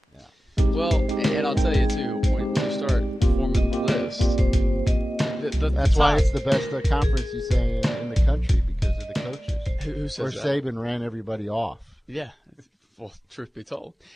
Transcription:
0.57 1.04 G#3 medium
0.57 1.05 C4 medium
0.57 1.05 D#4 medium
0.57 1.06 G4 loud
0.57 kick loud
0.57 closed hi-hat medium
0.91 1.21 C5 medium
0.91 kick medium
0.91 closed hi-hat medium
1.08 1.53 G#3 loud
1.08 1.54 C4 medium
1.08 1.54 D#4 medium
1.08 1.54 G4 loud
1.08 closed hi-hat soft
1.24 1.72 A#4 medium
1.24 snare loud
1.24 closed hi-hat medium
1.54 2.33 G#3 medium
1.54 2.33 C4 medium
1.54 2.34 D#4 medium
1.54 2.34 G5 loud
1.54 kick medium
1.54 closed hi-hat medium
1.74 2.21 G#4 medium
1.74 kick loud
1.74 closed hi-hat medium
1.90 closed hi-hat loud
2.23 2.54 C5 medium
2.23 kick loud
2.23 closed hi-hat medium
2.38 3.14 G#3 medium
2.38 3.15 C4 medium
2.38 3.15 D#4 medium
2.38 3.16 G4 loud
2.55 2.86 D5 medium
2.55 snare loud
2.55 closed hi-hat medium
2.89 kick medium
2.89 closed hi-hat medium
3.21 3.67 D#1 loud
3.21 3.68 A#3 loud
3.21 3.69 C4 medium
3.21 3.69 F4 medium
3.21 3.69 G4 medium
3.21 kick loud
3.21 closed hi-hat medium
3.55 3.85 D#5 medium
3.55 kick medium
3.55 closed hi-hat medium
3.71 4.02 A#3 medium
3.71 4.03 C4 medium
3.71 4.03 F4 medium
3.71 4.03 G4 loud
3.71 closed hi-hat medium
3.88 4.36 D5 medium
3.88 snare loud
3.88 closed hi-hat medium
4.19 5.73 A#3 loud
4.19 5.73 C4 medium
4.19 5.74 F4 medium
4.19 5.74 G4 medium
4.19 kick medium
4.19 closed hi-hat medium
4.38 4.52 D#1 medium
4.38 4.84 C5 medium
4.38 kick medium
4.38 closed hi-hat medium
4.53 4.82 G1 medium
4.53 kick medium
4.53 closed hi-hat loud
4.87 5.35 D#5 medium
4.87 kick loud
4.87 closed hi-hat medium
5.19 snare loud
5.19 closed hi-hat medium
5.52 5.82 C2 medium
5.52 closed hi-hat medium
5.85 6.30 F1 loud
5.85 kick loud
5.85 closed hi-hat medium
6.17 6.47 C5 medium
6.17 kick medium
6.17 closed hi-hat medium
6.37 closed hi-hat soft
6.52 7.00 A#4 medium
6.52 snare loud
6.52 closed hi-hat medium
6.84 kick medium
6.84 closed hi-hat medium
7.02 7.16 G#1 medium
7.02 7.48 G#4 medium
7.02 kick medium
7.02 closed hi-hat medium
7.17 closed hi-hat loud
7.36 7.42 F1 soft
7.51 7.79 F1 medium
7.51 7.81 C5 medium
7.51 kick medium
7.51 closed hi-hat medium
7.83 8.14 D5 medium
7.83 snare loud
7.83 closed hi-hat medium
8.16 8.45 A#1 medium
8.16 kick medium
8.16 closed hi-hat medium
8.49 8.94 D#1 loud
8.49 kick loud
8.49 closed hi-hat medium
8.82 9.12 D#5 medium
8.82 kick medium
8.82 closed hi-hat medium
9.00 closed hi-hat soft
9.15 9.64 D5 medium
9.15 snare loud
9.15 closed hi-hat medium
9.33 closed hi-hat soft
9.48 kick medium
9.48 closed hi-hat medium
9.65 9.83 D#1 medium
9.65 10.11 C5 medium
9.65 kick loud
9.65 closed hi-hat medium
9.81 10.10 G1 medium
9.81 closed hi-hat loud
10.15 10.63 D#5 medium
10.15 closed hi-hat medium
10.47 snare loud
10.47 closed hi-hat medium
10.80 11.09 A#1 medium
10.80 closed hi-hat medium

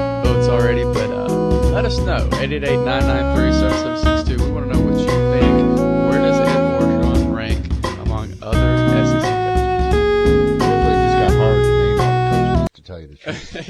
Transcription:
0.00 0.23 A#1 medium
0.00 0.23 C#4 medium
0.24 0.90 B1 medium
0.24 0.90 B3 loud
0.24 kick loud
0.24 closed hi-hat medium
0.59 closed hi-hat medium
0.82 closed hi-hat soft
0.93 1.47 G#1 medium
0.93 2.38 B3 medium
0.93 cross-stick loud
0.93 closed hi-hat medium
1.27 1.55 E3 medium
1.27 1.55 G#3 medium
1.27 1.55 B3 medium
1.27 1.55 D#4 medium
1.27 1.55 F#4 medium
1.27 closed hi-hat medium
1.50 muted upright bass stroke soft
1.50 kick medium
1.50 closed hi-hat soft
1.62 2.28 B1 medium
1.62 kick medium
1.62 closed hi-hat medium
1.97 kick medium
1.97 closed hi-hat medium
2.18 kick medium
2.18 closed hi-hat soft
2.31 2.64 C#2 medium
2.31 cross-stick loud
2.31 closed hi-hat medium
2.65 2.99 C2 medium
2.65 2.91 B3 medium
2.65 closed hi-hat medium
2.89 3.38 C#4 medium
3.00 3.66 C#2 loud
3.00 kick loud
3.00 closed hi-hat medium
3.34 3.62 E3 medium
3.34 3.62 G#3 medium
3.34 3.62 B3 soft
3.34 3.62 C#4 medium
3.34 3.63 D#4 medium
3.34 4.05 D#4 loud
3.34 closed hi-hat medium
3.59 closed hi-hat soft
3.69 4.02 E2 medium
3.69 cross-stick medium
3.69 closed hi-hat medium
4.03 4.36 D#2 medium
4.03 4.21 D#4 medium
4.03 kick medium
4.03 closed hi-hat medium
4.27 kick medium
4.38 5.04 G#1 medium
4.38 5.80 B3 medium
4.38 kick medium
4.38 closed hi-hat medium
4.72 5.00 E3 medium
4.72 5.00 G#3 medium
4.72 5.00 B3 medium
4.72 5.00 C#4 medium
4.72 5.00 D#4 medium
4.72 kick medium
4.72 closed hi-hat medium
4.94 closed hi-hat soft
5.07 5.40 B1 medium
5.07 cross-stick loud
5.07 closed hi-hat medium
5.41 6.41 A1 medium
5.41 6.68 E3 medium
5.41 6.68 A3 medium
5.41 6.68 B3 medium
5.41 6.68 C#4 medium
5.41 6.69 F#4 loud
5.41 kick loud
5.41 open hi-hat soft
5.77 7.84 C#4 loud
5.77 closed hi-hat medium
6.11 closed hi-hat medium
6.34 closed hi-hat soft
6.44 7.11 E2 medium
6.44 cross-stick loud
6.44 closed hi-hat medium
6.79 7.31 E3 medium
6.79 7.32 A3 medium
6.79 7.32 B3 medium
6.79 7.32 C#4 medium
6.79 7.32 E4 medium
6.79 closed hi-hat medium
7.02 kick medium
7.02 closed hi-hat soft
7.14 7.80 E2 medium
7.14 kick loud
7.14 closed hi-hat medium
7.50 kick medium
7.50 closed hi-hat medium
7.71 kick medium
7.83 8.37 F#2 medium
7.83 cross-stick loud
7.83 closed hi-hat medium
8.06 kick medium
8.17 open hi-hat soft
8.40 muted upright bass stroke soft
8.52 9.18 B1 loud
8.52 9.25 D#4 medium
8.52 kick loud
8.52 closed hi-hat medium
8.76 cross-stick soft
8.86 9.13 D#3 medium
8.86 9.14 A3 medium
8.86 9.14 B3 medium
8.86 9.14 C#4 medium
8.86 9.14 F#4 medium
8.86 closed hi-hat medium
9.11 closed hi-hat soft
9.21 9.87 A1 medium
9.21 9.91 F#4 loud
9.21 cross-stick loud
9.21 closed hi-hat medium
9.55 kick medium
9.55 closed hi-hat medium
9.79 kick medium
9.91 10.56 F#1 medium
9.91 10.55 G#4 loud
9.91 kick medium
9.91 closed hi-hat medium
10.24 11.23 D#3 medium
10.24 11.23 A3 medium
10.24 11.23 B3 medium
10.24 11.24 C#4 medium
10.24 11.24 G#4 medium
10.24 kick medium
10.24 closed hi-hat medium
10.47 closed hi-hat soft
10.55 10.63 G#4 medium
10.59 10.92 A1 medium
10.59 11.31 F#4 loud
10.59 cross-stick loud
10.59 closed hi-hat medium
10.82 kick medium
10.93 11.26 A#1 medium
10.93 open hi-hat soft
11.28 11.94 B1 loud
11.28 12.00 G#4 loud
11.28 kick loud
11.28 closed hi-hat medium
11.63 closed hi-hat medium
11.96 12.63 B1 medium
11.96 12.57 F#4 medium
11.96 cross-stick medium
11.96 closed hi-hat medium
12.31 12.67 E3 medium
12.31 12.67 G#3 medium
12.31 12.67 B3 medium
12.31 12.40 F4 soft
12.31 12.67 D#5 soft
12.31 cross-stick soft
12.31 closed hi-hat medium
12.39 12.67 F#4 medium
12.55 12.67 E4 medium
12.55 kick medium

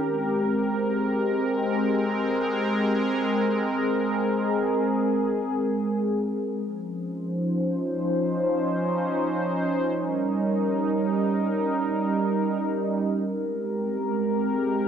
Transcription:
0.00 6.61 G#3 medium
0.00 6.61 C4 medium
0.00 3.30 G4 medium
0.00 6.61 A#4 medium
3.34 6.62 G#4 medium
6.65 9.93 F3 medium
6.65 13.23 C#4 medium
6.65 9.93 D#4 medium
6.65 9.93 C5 medium
9.96 13.24 G3 medium
9.96 13.24 D#4 medium
9.96 13.24 A#4 medium
13.27 14.87 G#3 medium
13.27 14.87 C4 medium
13.27 14.87 G4 medium
13.27 14.87 A#4 medium

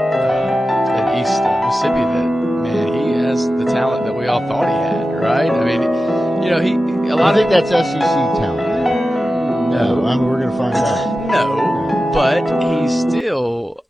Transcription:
0.00 0.10 G#2 medium
0.00 0.17 D#3 soft
0.00 0.12 G#3 soft
0.00 0.12 C4 medium
0.00 0.14 C5 medium
0.00 0.17 C#5 medium
0.00 0.17 D#5 medium
0.00 0.12 E5 medium
0.00 0.17 F#5 medium
0.00 0.16 G#5 medium
0.12 1.79 C3 medium
0.12 0.32 C5 medium
0.12 0.33 E5 medium
0.29 0.50 D5 medium
0.29 0.49 F#5 medium
0.42 1.26 G3 soft
0.48 0.69 E5 medium
0.48 0.70 G5 medium
0.69 1.81 E4 medium
0.69 0.88 E5 medium
0.69 0.89 A5 medium
0.87 1.07 E5 medium
0.87 1.08 G5 medium
0.99 1.81 G4 medium
1.07 1.26 D5 medium
1.07 1.25 F#5 medium
1.25 1.83 G3 medium
1.25 1.45 E5 medium
1.25 1.46 G5 medium
1.45 1.63 F#5 medium
1.45 1.63 A5 medium
1.62 1.82 G5 medium
1.62 1.83 B5 medium
1.81 3.63 E2 medium
1.81 2.38 B4 medium
1.81 2.37 E5 medium
2.14 3.03 B2 medium
2.42 3.63 E3 medium
2.73 3.65 G#3 medium
3.04 3.65 B2 medium
3.66 5.45 C#2 soft
3.66 4.55 G#4 soft
3.66 4.56 B4 soft
3.66 4.31 E5 medium
4.00 5.16 G#2 soft
4.29 5.46 C#3 soft
4.29 4.60 F#5 medium
4.61 5.19 E3 soft
4.61 5.45 B4 medium
4.61 5.21 E5 medium
4.61 5.22 G#5 medium
4.91 5.48 G#3 soft
5.21 5.49 E3 soft
5.21 5.48 E5 medium
5.48 7.16 E2 medium
5.48 6.31 E4 medium
5.48 6.08 G4 medium
5.48 5.79 C#5 medium
5.78 6.88 B2 soft
5.78 6.08 D#5 medium
6.08 7.16 E3 soft
6.08 6.88 G4 soft
6.08 6.88 B4 soft
6.08 6.88 E5 medium
6.35 6.91 G3 soft
6.63 7.18 B3 medium
6.93 7.19 G3 soft
7.18 8.85 C#2 medium
7.18 8.00 G#4 medium
7.18 7.99 B4 medium
7.18 7.76 E5 medium
7.48 8.57 G#2 soft
7.74 8.86 C#3 medium
7.74 8.04 F#5 medium
8.01 8.59 E3 medium
8.01 8.84 B4 medium
8.01 8.57 E5 medium
8.01 8.60 G#5 loud
8.32 8.88 G#3 medium
8.58 8.88 E3 medium
8.58 8.89 E5 medium
8.86 10.69 E2 medium
8.86 9.48 B4 medium
8.86 9.18 F#5 medium
9.16 9.47 E5 medium
9.20 10.39 B2 soft
9.48 10.69 E3 soft
9.48 10.38 G4 soft
9.48 10.38 B4 soft
9.48 10.37 E5 medium
9.80 10.42 G3 soft
10.11 10.71 B3 soft
10.43 10.73 G3 soft
10.72 12.47 C#2 soft
10.72 11.60 B4 medium
10.72 11.60 E5 medium
10.72 11.35 G#5 medium
11.04 12.19 G#2 soft
11.29 11.62 B5 medium
11.35 12.48 C#3 soft
11.58 11.91 A5 medium
11.64 12.21 E3 soft
11.89 12.48 G#3 medium
11.89 12.18 G#5 medium
12.16 12.49 F#5 medium
12.23 12.50 E3 soft
12.46 13.21 E2 medium
12.46 13.21 E5 medium
12.51 13.21 G4 medium
12.51 13.21 B4 soft
12.78 13.21 B2 soft
13.08 13.21 E3 medium

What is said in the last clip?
uh, at East uh, Mississippi that man, he has the talent that we all thought he had. Right? I mean, you know, he a lot I of think people, that's SEC talent. Mm, Yeah, no, I mean, we're going to find out. no, Yeah. but he's still.